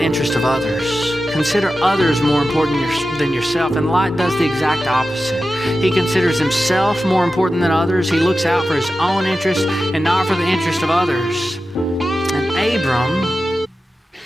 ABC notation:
X:1
M:4/4
L:1/16
Q:1/4=123
K:Bblyd
V:1 name="Lead electric guitar"
z2 c4 B A B2 d c d2 B G | A2 A2 F2 E2 F6 z2 | z2 G4 A d c4 A4 | A3 B c8 z4 |
z2 c4 B A B2 d c d2 B G | A2 A2 F2 E2 F6 z2 | z2 G4 A d c4 A4 |]
V:2 name="Tine electric piano"
[DFAB]16 | [DFAB]12- [DFAB]2 [CEGA]2- | [CEGA]12- [CEGA]2 [CEGA]2- | [CEGA]12 [CEGA]2 [DFGB]2- |
[DFGB]12- [DFGB]2 [DFGB]2- | [DFGB]12- [DFGB]2 z2 | [C_EFA]16 |]
V:3 name="Tine electric piano" clef=bass
[B,,,B,,]16 | [B,,,B,,]12- [B,,,B,,]2 [A,,,A,,]2- | [A,,,A,,]12- [A,,,A,,]2 [A,,,A,,]2- | [A,,,A,,]12- [A,,,A,,]2 G,,2- |
G,,12- G,,2 G,,2- | G,,12- G,,2 z2 | F,,16 |]